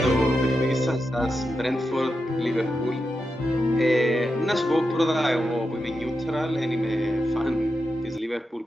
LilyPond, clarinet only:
\new Staff \with { instrumentName = "Clarinet" } { \time 3/4 \key c \major \tempo 4 = 159 r2. | c'4. g'8 f'4 | e'4 d'4. r8 | e'4. a'8 g'4 |
f'4 e'4. r8 | e'2.~ | e'2. | }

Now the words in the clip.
το παιχνίδι σας, σας Brentford, Liverpool. Ε, να σου πω πρώτα εγώ που είμαι neutral, δεν είμαι fan της Liverpool